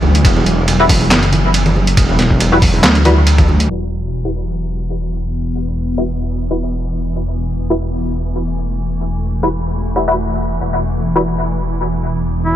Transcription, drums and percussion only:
0.03 high conga medium
0.15 closed hi-hat medium
0.25 kick loud
0.25 closed hi-hat medium
0.25 ride medium
0.37 high conga medium
0.46 closed hi-hat medium
0.68 closed hi-hat medium
0.68 ride soft
0.68 high conga medium
0.89 kick loud
0.89 open hi-hat loud
1.01 high conga medium
1.11 snare loud
1.11 clap medium
1.11 closed hi-hat medium
1.11 ride medium
1.23 closed hi-hat soft
1.33 closed hi-hat medium
1.33 low conga medium
1.44 high conga medium
1.54 closed hi-hat medium
1.54 ride soft
1.66 closed hi-hat soft
1.66 low conga loud
1.76 high conga medium
1.87 closed hi-hat medium
1.97 kick loud
1.97 closed hi-hat medium
1.97 ride medium
2.09 high conga loud
2.19 snare medium
2.19 closed hi-hat medium
2.31 kick medium
2.40 closed hi-hat medium
2.40 ride soft
2.40 high conga medium
2.62 kick loud
2.62 open hi-hat loud
2.74 high conga medium
2.84 snare loud
2.84 clap medium
2.84 closed hi-hat medium
2.84 ride medium
2.95 closed hi-hat soft
3.05 closed hi-hat medium
3.05 low conga medium
3.17 high conga medium
3.27 closed hi-hat medium
3.27 ride soft
3.38 kick loud
3.38 closed hi-hat soft
3.38 low conga medium
3.49 high conga medium
3.60 closed hi-hat medium

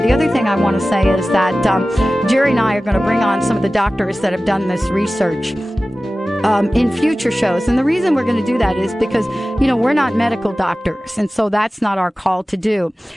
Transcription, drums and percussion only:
0.09 kick medium
0.22 snare soft
0.46 snare soft
0.56 snare soft
0.80 snare soft
1.03 kick loud
1.16 snare soft
1.28 snare soft
1.41 snare soft
1.51 snare soft
1.98 kick medium
2.10 snare soft
2.20 snare soft
2.34 snare soft
2.44 snare soft
2.68 snare soft
2.92 kick medium
3.06 snare soft
3.15 snare soft
3.28 snare soft
3.39 snare soft
3.52 snare soft
3.63 snare soft
3.75 snare soft
3.86 kick medium
4.11 snare soft
4.25 snare soft
4.35 snare soft
4.49 snare soft
4.59 snare soft
4.82 kick medium
5.06 snare soft
5.20 snare soft
5.30 snare soft
5.43 snare soft
5.55 snare soft
5.77 kick medium
6.02 snare soft
6.25 snare soft
6.38 snare soft
6.48 snare soft
6.73 kick medium
6.85 snare soft
6.96 snare soft
7.08 snare soft
7.19 snare soft
7.43 snare soft
7.67 kick medium
7.91 snare soft
8.04 snare soft
8.16 snare soft
8.28 snare soft
8.39 snare soft
8.63 kick medium
8.87 snare soft
9.01 snare soft
9.12 snare soft
9.24 snare soft
9.35 snare soft
9.58 kick medium
9.82 snare soft
9.96 snare soft
10.06 snare soft
10.20 snare soft
10.29 snare soft

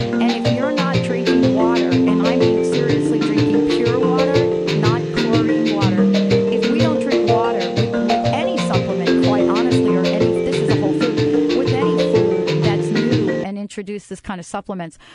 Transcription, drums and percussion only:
0.29 shekere medium
0.45 shekere medium
0.77 shekere medium
0.94 shekere medium
1.26 shekere medium
1.43 shekere medium
1.75 shekere medium
1.92 shekere medium
2.25 shekere medium
2.42 shekere medium
2.74 shekere medium
2.89 shekere medium
3.22 shekere medium
3.38 shekere medium
3.70 shekere medium
3.86 shekere medium
4.18 shekere medium
4.35 shekere medium
4.68 shekere medium
4.85 shekere medium
5.18 shekere medium
5.34 shekere medium
5.66 shekere medium
5.81 shekere medium
6.14 shekere medium
6.30 shekere medium
6.63 shekere medium
6.79 shekere medium
7.11 shekere medium
7.27 shekere medium
7.60 shekere medium
7.77 shekere medium
8.09 shekere medium
8.25 shekere medium
8.57 shekere medium
8.73 shekere medium
9.06 shekere medium
9.23 shekere medium
9.56 shekere medium
9.71 shekere medium
10.05 shekere medium
10.21 shekere medium
10.53 shekere medium
10.70 shekere medium
11.02 shekere medium
11.17 shekere medium
11.50 shekere medium
11.67 shekere medium
11.99 shekere medium
12.15 shekere medium
12.47 shekere medium
12.64 shekere medium
12.96 shekere medium
13.12 shekere medium

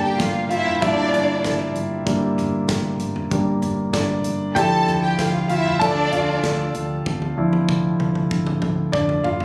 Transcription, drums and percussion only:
0.20 kick loud
0.20 snare loud
0.20 closed hi-hat medium
0.50 closed hi-hat medium
0.67 floor tom medium
0.82 kick loud
0.82 closed hi-hat medium
1.14 closed hi-hat medium
1.44 kick loud
1.44 snare loud
1.44 closed hi-hat medium
1.75 closed hi-hat medium
2.07 kick loud
2.07 closed hi-hat medium
2.38 closed hi-hat medium
2.38 floor tom medium
2.69 kick loud
2.69 snare loud
2.69 closed hi-hat loud
3.00 closed hi-hat medium
3.16 floor tom medium
3.31 kick loud
3.31 closed hi-hat medium
3.62 closed hi-hat medium
3.62 floor tom medium
3.93 kick loud
3.93 snare loud
3.93 closed hi-hat medium
4.24 closed hi-hat medium
4.56 kick loud
4.56 closed hi-hat medium
4.88 closed hi-hat medium
4.88 floor tom medium
5.19 kick loud
5.19 snare loud
5.19 closed hi-hat loud
5.49 closed hi-hat medium
5.66 floor tom medium
5.81 kick loud
5.81 closed hi-hat medium
6.12 closed hi-hat medium
6.12 floor tom medium
6.44 kick loud
6.44 snare loud
6.44 closed hi-hat medium
6.75 closed hi-hat medium
7.06 kick loud
7.06 high tom medium
7.22 high tom soft
7.53 high tom medium
7.68 kick loud
7.68 mid tom medium
8.00 mid tom medium
8.15 mid tom medium
8.31 kick loud
8.47 mid tom medium
8.62 mid tom medium
8.93 kick loud
8.93 floor tom medium
9.09 floor tom medium
9.24 floor tom loud
9.40 floor tom medium

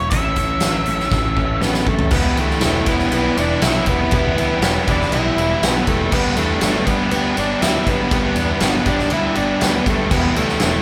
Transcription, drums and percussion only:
0.10 kick loud
0.10 closed hi-hat medium
0.36 kick medium
0.36 closed hi-hat medium
0.60 snare loud
0.60 closed hi-hat medium
0.85 closed hi-hat medium
1.00 snare soft
1.12 kick loud
1.12 snare medium
1.37 kick medium
1.62 snare medium
1.74 snare medium
1.87 kick medium
1.99 floor tom medium
2.11 kick loud
2.11 crash loud
2.37 ride medium
2.50 snare soft
2.61 snare loud
2.61 ride loud
2.86 kick medium
2.86 ride medium
2.99 snare soft
3.12 ride loud
3.37 ride medium
3.62 snare loud
3.62 ride loud
3.86 kick medium
3.86 ride medium
4.11 kick loud
4.11 ride loud
4.38 ride medium
4.62 snare loud
4.62 ride loud
4.88 kick medium
4.88 ride medium
5.01 snare soft
5.12 ride loud
5.38 ride medium
5.63 snare loud
5.63 ride loud
5.87 kick medium
5.87 ride medium
6.12 kick loud
6.12 crash loud
6.37 ride medium
6.61 snare loud
6.61 ride loud
6.87 kick medium
6.87 ride medium
7.11 ride loud
7.37 ride medium
7.62 snare loud
7.62 ride loud
7.87 kick medium
7.87 ride medium
8.11 kick loud
8.11 ride loud
8.36 ride medium
8.60 snare loud
8.60 ride loud
8.86 kick medium
8.86 ride medium
8.99 snare soft
9.10 ride loud
9.35 ride medium
9.61 snare loud
9.61 ride loud
9.86 kick medium
9.86 ride medium
10.11 kick loud
10.11 crash loud
10.36 ride medium
10.49 snare soft
10.60 snare loud
10.60 ride loud

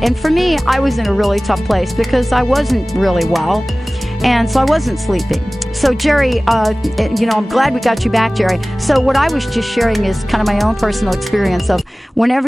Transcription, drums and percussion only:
0.06 kick loud
0.06 closed hi-hat medium
0.06 shaker medium
0.24 closed hi-hat soft
0.24 high conga medium
0.24 shaker soft
0.38 muted conga soft
0.58 closed hi-hat soft
0.58 shaker medium
0.72 finger snap loud
0.72 closed hi-hat medium
0.72 shaker medium
0.91 low conga medium
0.91 shaker soft
1.05 kick medium
1.05 claves medium
1.24 kick medium
1.24 low conga medium
1.24 claves medium
1.24 shaker medium
1.38 closed hi-hat medium
1.38 shaker medium
1.56 muted conga soft
1.56 high conga medium
1.56 shaker soft
1.71 kick loud
1.90 closed hi-hat soft
1.90 muted conga medium
1.90 high conga medium
1.90 shaker medium
2.04 finger snap medium
2.04 closed hi-hat medium
2.04 shaker medium
2.22 muted conga soft
2.22 shaker soft
2.38 muted conga medium
2.38 low conga medium
2.56 closed hi-hat soft
2.56 shaker medium
2.70 kick loud
2.70 closed hi-hat medium
2.70 shaker medium
2.89 closed hi-hat soft
2.89 high conga medium
2.89 shaker soft
3.03 muted conga soft
3.21 closed hi-hat soft
3.21 shaker medium
3.36 finger snap medium
3.36 closed hi-hat medium
3.36 shaker medium
3.54 high conga medium
3.54 shaker soft
3.69 kick loud
3.69 high conga soft
3.69 claves medium
3.87 kick medium
3.87 claves medium
3.87 shaker medium
4.01 closed hi-hat medium
4.01 shaker medium
4.20 high conga medium
4.20 low conga medium
4.20 shaker soft
4.53 closed hi-hat soft
4.53 shaker medium
4.68 finger snap loud
4.68 closed hi-hat medium
4.68 shaker medium
4.86 low conga medium
4.86 shaker soft
5.00 muted conga soft
5.19 closed hi-hat soft
5.19 muted conga medium
5.19 shaker medium
5.33 kick loud
5.33 closed hi-hat medium
5.33 shaker medium
5.52 closed hi-hat soft
5.52 high conga medium
5.52 shaker soft
5.66 muted conga soft
5.85 closed hi-hat soft
5.85 shaker medium
6.00 finger snap medium
6.00 closed hi-hat medium
6.00 shaker medium
6.18 low conga medium
6.18 shaker soft
6.32 kick loud
6.32 claves medium
6.51 kick medium
6.51 closed hi-hat soft
6.51 low conga medium
6.51 claves medium
6.51 shaker medium
6.65 closed hi-hat medium
6.65 shaker medium
6.84 muted conga soft
6.84 high conga medium
6.84 shaker soft
6.98 kick loud
7.17 closed hi-hat soft
7.17 muted conga medium
7.17 high conga medium
7.17 shaker medium
7.31 finger snap medium
7.31 closed hi-hat medium
7.31 shaker medium
7.50 muted conga soft
7.50 shaker soft
7.64 muted conga soft
7.64 low conga medium
7.83 closed hi-hat soft
7.83 shaker medium
7.97 kick loud
7.97 closed hi-hat medium
7.97 shaker medium
8.16 closed hi-hat soft
8.16 high conga medium
8.16 shaker soft
8.30 muted conga soft
8.49 closed hi-hat soft
8.49 shaker medium
8.63 finger snap medium
8.63 closed hi-hat medium
8.63 shaker soft
8.82 high conga medium
8.82 shaker soft
8.96 kick loud
8.96 high conga soft
8.96 claves medium
9.14 kick medium
9.14 claves medium
9.14 shaker medium
9.29 closed hi-hat medium
9.29 shaker medium
9.48 high conga medium
9.48 low conga medium
9.48 shaker soft
9.81 closed hi-hat soft
9.81 shaker medium
9.95 finger snap medium
9.95 closed hi-hat medium
9.95 shaker soft
10.14 low conga medium
10.14 shaker soft
10.29 muted conga medium
10.46 closed hi-hat soft
10.46 muted conga medium
10.46 shaker medium
10.61 kick loud
10.61 closed hi-hat medium
10.61 shaker medium
10.79 closed hi-hat soft
10.79 high conga medium
10.79 shaker soft
10.95 muted conga soft
11.12 closed hi-hat soft
11.12 shaker medium
11.26 finger snap medium
11.26 closed hi-hat medium
11.26 shaker medium
11.45 low conga medium
11.45 shaker soft
11.60 kick medium
11.60 claves medium
11.78 kick soft

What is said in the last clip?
And for me, I was in a really tough place because I wasn't really well. And so I wasn't sleeping. So Jerry, uh, you know, I'm glad we got you back, Jerry. So what I was just sharing is kind of my own personal experience of whenever